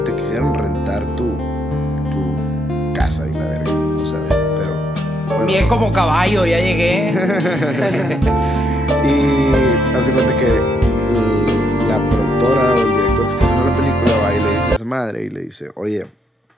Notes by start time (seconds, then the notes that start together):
Already playing: A#1 D3 G3 D4 G4 A#4
0.09 F4
0.40 D2 F4 A4
0.75 C4
1.07 A3
1.39 C4
1.71 D3
2.05 C4
2.38 A3
2.70 F4
3.00 D#2, kick, closed hi-hat
3.33 D#4, closed hi-hat
3.65 G3 D#4 G4, cross-stick, closed hi-hat
3.98 D#4, closed hi-hat
4.30 D#3 A#4 D5, kick, closed hi-hat
4.63 D#4, closed hi-hat
4.95 G3, cross-stick, closed hi-hat
5.27 G4 A4 C#5, closed hi-hat
5.60 A1 A2, kick, closed hi-hat
5.93 C#4, closed hi-hat
6.26 A3, cross-stick, closed hi-hat
6.58 C#4, closed hi-hat
6.91 E3
7.24 B3
7.40 C#4
7.56 B2
7.90 C#3
8.22 D2 A3 C4 E4 F4 A4 C5 D5 D6, kick, closed hi-hat
8.55 A3 C4, closed hi-hat
8.88 D3 C4 A4 D5, cross-stick, closed hi-hat
9.19 A3 C4, closed hi-hat
9.52 A2 A3 A4 C5, kick, closed hi-hat
9.85 C4, closed hi-hat
10.17 E2 A4 C5, cross-stick, closed hi-hat
10.50 F2 G4 A#4, kick, closed hi-hat
10.82 G1 G2 A#3 D4 F4 G4 A#5, kick, closed hi-hat
11.14 A#3 D4 F4, closed hi-hat
11.47 D3 A#3, cross-stick, closed hi-hat
11.79 A#3 D4 F4, closed hi-hat
12.11 D3 A#3 G4, kick, closed hi-hat
12.44 D4, closed hi-hat
12.76 cross-stick, closed hi-hat
13.08 G2 A#3, kick, closed hi-hat
13.40 F1 F2 A3 C4 F4 A4 C5 D6, kick, closed hi-hat
13.73 A3 C4 F4, closed hi-hat
14.06 D3 C4 A4 D5, snare, closed hi-hat
14.38 A3 C4 F4, closed hi-hat
14.71 F2 A3 A4 C5, kick, closed hi-hat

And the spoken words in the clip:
te quisieran rentar tu, tu casa y la verga. O sea, pero... bueno, Bien no. como caballo, ya llegué. Y haz de cuenta que la productora o el director que está haciendo la película va y le dice a esa madre y le dice, oye,